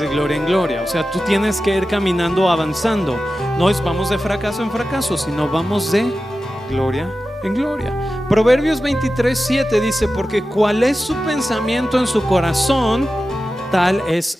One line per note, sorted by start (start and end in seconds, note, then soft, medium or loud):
0.06 1.15 E1 medium
0.06 0.22 G2 medium
0.06 0.22 E3 medium
0.06 0.21 C4 medium
0.06 0.20 E4 medium
0.06 0.37 C5 loud
0.21 0.33 E3 soft
0.21 0.34 C4 soft
0.21 0.34 E4 medium
0.33 0.50 G2 medium
0.33 0.50 E3 medium
0.33 0.48 C4 medium
0.33 0.47 E4 medium
0.33 0.52 B4 medium
0.48 0.60 E3 soft
0.48 0.62 C4 soft
0.48 0.61 E4 medium
0.48 0.62 C5 loud
0.60 0.77 G2 medium
0.60 0.78 E3 medium
0.60 0.77 C4 medium
0.60 0.76 E4 medium
0.60 0.88 D5 loud
0.77 0.88 E3 soft
0.77 0.89 C4 soft
0.77 0.89 E4 medium
0.90 1.05 G2 medium
0.90 1.06 E3 medium
0.90 1.06 C4 medium
0.90 1.05 E4 medium
0.90 1.15 C5 loud
1.06 1.18 E3 soft
1.06 1.18 C4 medium
1.06 1.18 E4 soft
1.17 2.25 D2 medium
1.17 1.33 A2 medium
1.17 1.34 D3 medium
1.17 1.34 A3 medium
1.17 1.32 F#4 medium
1.17 1.35 B4 loud
1.33 1.45 D3 soft
1.33 1.45 A3 soft
1.33 1.45 F#4 medium
1.33 1.45 A4 loud
1.45 1.61 A2 medium
1.45 1.61 D3 medium
1.45 1.60 A3 medium
1.45 1.63 F#4 medium
1.45 1.58 F#4 medium
1.60 1.71 D3 soft
1.60 1.72 A3 soft
1.60 1.72 F#4 soft
1.60 1.75 G4 medium
1.71 1.88 A2 medium
1.71 1.88 D3 medium
1.71 1.88 A3 medium
1.71 1.86 F#4 medium
1.71 1.89 A4 medium
1.87 1.99 D3 soft
1.87 2.00 A3 soft
1.87 2.00 F#4 soft
1.87 1.99 F#4 medium
1.99 2.16 A2 medium
1.99 2.16 D3 medium
1.99 2.15 A3 medium
1.99 2.15 F#4 medium
1.99 2.13 F#4 medium
2.14 2.27 D3 soft
2.14 2.27 A3 soft
2.14 2.27 F#4 soft
2.14 2.27 A4 medium
2.27 3.36 D2 medium
2.27 2.43 A2 medium
2.27 2.44 D3 medium
2.27 2.44 A3 medium
2.27 2.50 F#4 loud
2.27 2.42 F#4 medium
2.43 2.55 D3 soft
2.43 2.56 A3 soft
2.43 2.55 F#4 medium
2.49 2.57 A4 medium
2.56 2.71 A2 medium
2.56 2.72 D3 medium
2.56 2.72 A3 medium
2.56 2.70 F#4 medium
2.56 2.84 B4 medium
2.71 2.82 D3 medium
2.71 2.83 A3 medium
2.71 2.83 F#4 soft
2.82 2.98 A2 medium
2.82 2.99 D3 medium
2.82 2.99 A3 medium
2.82 2.98 F#4 medium
2.82 2.98 D5 loud
2.98 3.09 D3 soft
2.98 3.10 A3 soft
2.98 3.11 F#4 medium
2.98 3.09 B4 medium
3.10 3.26 A2 medium
3.10 3.26 D3 medium
3.10 3.27 A3 medium
3.10 3.25 F#4 medium
3.10 3.36 B4 loud
3.27 3.39 D3 soft
3.27 3.39 A3 soft
3.27 3.38 F#4 medium
3.38 4.46 C2 medium
3.38 3.54 G2 medium
3.38 3.54 E3 medium
3.38 3.54 C4 medium
3.38 3.68 G4 loud
3.38 3.53 G4 medium
3.54 3.65 E3 soft
3.54 3.66 C4 soft
3.54 3.66 G4 medium
3.66 3.82 G2 medium
3.66 3.82 E3 medium
3.66 3.82 C4 medium
3.66 3.80 G4 medium
3.66 3.84 B4 medium
3.81 3.92 E3 soft
3.81 3.94 C4 soft
3.81 3.93 G4 medium
3.81 3.93 C5 medium
3.93 4.09 G2 medium
3.93 4.09 E3 medium
3.93 4.09 C4 medium
3.93 4.07 G4 medium
3.93 4.19 C5 loud
4.08 4.19 E3 soft
4.08 4.20 C4 soft
4.08 4.20 G4 soft
4.20 4.36 G2 medium
4.20 4.37 E3 medium
4.20 4.36 C4 medium
4.20 4.34 G4 medium
4.20 4.35 D5 medium
4.35 4.47 E3 soft
4.35 4.47 C4 soft
4.35 4.48 G4 medium
4.47 5.56 D2 medium
4.47 4.63 C3 medium
4.47 4.64 D3 medium
4.47 4.64 A3 medium
4.47 4.63 F#4 medium
4.47 4.71 A4 loud
4.64 4.75 D3 soft
4.64 4.76 A3 soft
4.64 4.76 F#4 soft
4.69 4.77 B4 medium
4.75 4.92 C3 medium
4.75 4.92 D3 medium
4.75 4.92 A3 medium
4.75 4.91 F#4 medium
4.75 5.05 C5 medium
4.92 5.03 D3 soft
4.92 5.04 A3 medium
4.92 5.04 F#4 medium
5.03 5.19 C3 medium
5.03 5.20 D3 medium
5.03 5.20 A3 medium
5.03 5.18 F#4 medium
5.03 5.21 D5 medium
5.19 5.30 D3 soft
5.19 5.31 A3 soft
5.19 5.31 F#4 soft
5.19 5.30 B4 medium
5.30 5.47 C3 medium
5.30 5.47 D3 medium
5.30 5.47 A3 medium
5.30 5.46 F#4 medium
5.30 5.49 B4 medium
5.47 5.58 D3 soft
5.47 5.58 A3 soft
5.47 5.59 F#4 medium
5.47 5.60 A4 medium
5.58 6.67 G1 medium
5.58 5.74 B2 medium
5.58 5.75 D3 medium
5.58 5.75 A3 medium
5.58 6.42 G4 medium
5.58 5.73 G4 medium
5.74 5.86 D3 soft
5.74 5.87 A3 soft
5.74 5.86 G4 medium
5.86 6.02 B2 medium
5.86 6.03 D3 medium
5.86 6.02 A3 medium
5.86 6.01 G4 medium
6.02 6.14 D3 medium
6.02 6.15 A3 soft
6.02 6.14 G4 medium
6.14 6.30 B2 medium
6.14 6.30 D3 medium
6.14 6.30 A3 medium
6.14 6.29 G4 medium
6.30 6.42 D3 soft
6.30 6.42 A3 medium
6.30 6.42 G4 medium
6.42 6.58 B2 medium
6.42 6.58 D3 medium
6.42 6.58 A3 medium
6.42 6.57 G4 medium
6.58 6.71 D3 soft
6.58 6.70 A3 medium
6.58 6.70 G4 medium
6.69 7.77 G1 medium
6.69 6.95 G4 loud
6.93 7.00 A4 medium
6.99 7.27 B4 medium
7.26 7.43 D5 loud
7.42 7.52 B4 loud
7.53 7.81 B4 loud
7.79 8.87 E1 medium
7.79 8.10 G4 loud
8.08 8.23 F#4 medium
8.24 8.34 F#4 loud
8.36 8.64 E4 medium
8.62 8.78 G4 loud
8.79 8.89 D5 medium
8.89 9.97 E1 medium
8.89 9.05 C5 loud
9.07 9.17 C5 medium
9.19 9.36 B4 medium
9.35 9.45 C5 medium
9.46 9.75 D5 loud
9.74 10.01 C5 loud
10.00 11.08 D2 medium
10.00 10.17 B4 loud
10.15 10.30 A4 medium
10.28 10.43 F#4 medium
10.44 10.53 G4 medium
10.51 10.74 A4 medium
10.51 10.56 B4 medium
10.72 10.83 F#4 medium
10.84 10.98 F#4 medium
10.99 11.12 A4 medium
11.09 12.17 D2 medium
11.09 11.26 A2 medium
11.09 11.26 D3 medium
11.09 11.25 A3 medium
11.09 11.34 F#4 loud
11.09 11.24 F#4 medium
11.25 11.36 D3 soft
11.25 11.37 A3 soft
11.25 11.37 F#4 soft
11.32 11.39 A4 medium
11.37 11.53 A2 medium
11.37 11.53 D3 medium
11.37 11.53 A3 medium
11.37 11.51 F#4 medium
11.37 11.53 B4 medium
11.52 11.64 D3 soft
11.52 11.65 A3 medium
11.52 11.64 F#4 medium
11.52 11.66 C5 loud
11.64 11.80 A2 medium
11.64 11.81 D3 medium
11.64 11.80 A3 medium
11.64 11.78 F#4 medium
11.64 11.82 D5 loud
11.79 11.91 D3 soft
11.79 11.92 A3 soft
11.79 11.92 F#4 medium
11.79 11.92 B4 medium
11.91 12.08 A2 medium
11.91 12.08 D3 medium
11.91 12.08 A3 medium
11.91 12.07 F#4 medium
11.91 12.18 B4 medium
12.08 12.19 D3 soft
12.08 12.20 A3 soft
12.08 12.20 F#4 medium
12.19 13.27 C2 medium
12.19 12.35 G2 medium
12.19 12.35 E3 medium
12.19 12.34 C4 medium
12.19 12.49 G4 medium
12.19 12.32 G4 medium
12.34 12.47 E3 soft
12.34 12.47 C4 soft
12.34 12.46 G4 medium
12.47 12.63 G2 medium
12.47 12.63 E3 medium
12.47 12.64 C4 medium
12.47 12.62 G4 medium
12.47 12.64 B4 medium
12.62 12.74 E3 soft
12.62 12.75 C4 soft
12.62 12.75 G4 medium
12.62 12.73 C5 loud
12.74 12.90 G2 medium
12.74 12.91 E3 medium
12.74 12.91 C4 medium
12.74 12.89 G4 medium
12.74 13.04 C5 medium
12.90 13.01 E3 soft
12.90 13.02 C4 medium
12.90 13.02 G4 soft
13.02 13.18 G2 medium
13.02 13.18 E3 medium
13.02 13.17 C4 medium
13.02 13.16 G4 medium
13.02 13.18 D5 loud
13.17 13.30 E3 soft
13.17 13.30 C4 soft
13.17 13.29 G4 medium
13.28 14.11 D2 medium
13.28 13.45 C3 medium
13.28 13.46 D3 medium
13.28 13.46 A3 medium
13.28 13.44 F#4 medium
13.28 13.53 A4 medium
13.46 13.56 D3 soft
13.46 13.57 A3 soft
13.46 13.57 F#4 soft
13.51 13.59 B4 medium
13.57 13.73 C3 medium
13.57 13.73 D3 medium
13.57 13.73 A3 medium
13.57 13.71 F#4 medium
13.57 13.86 C5 medium
13.72 13.83 D3 soft
13.72 13.85 A3 medium
13.72 13.84 F#4 medium
13.84 14.00 C3 medium
13.84 14.00 D3 medium
13.84 14.00 A3 medium
13.84 13.98 F#4 medium
13.84 13.99 D5 medium
13.99 14.10 D3 soft
13.99 14.11 A3 soft
13.99 14.11 F#4 soft
13.99 14.10 B4 medium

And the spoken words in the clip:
de gloria en gloria. O sea, tú tienes que ir caminando, avanzando. No es vamos de fracaso en fracaso, sino vamos de gloria en gloria. Proverbios 23, 7 dice, porque cuál es su pensamiento en su corazón, tal es